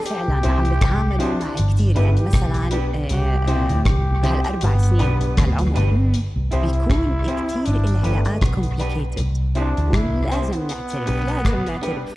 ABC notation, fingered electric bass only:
X:1
M:4/4
L:1/16
Q:"Swing 16ths" 1/4=79
K:C
V:1 name="Fingered electric bass" clef=bass
z C,, C,,2 C,,2 z2 G,,,2 G,,, z B,,,4 | C,,3 D,, C,,3 z G,,,2 B,,,2 D,,2 G,,,2 | z C,, C,,2 C,,2 z2 G,,,2 G,,, z B,,,4 | C,,3 D,, C,,3 z3 B,,,2 z4 |]